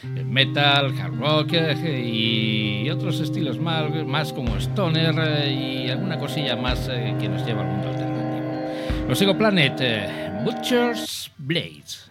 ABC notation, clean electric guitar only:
X:1
M:3/4
L:1/8
Q:1/4=81
K:Cm
V:1 name="Clean electric guitar"
C, E, E, B, G C | C, E, E, B, G C | C, E, E, C B, C | C, E, E, C B, C |
E, B, E, E B, E |]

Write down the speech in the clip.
Metal, hard rock eh, y otros estilos más, más como stoner eh, y alguna cosilla más eh, que nos lleva al mundo alternativo. Los Ego Planet, Butcher's Blades.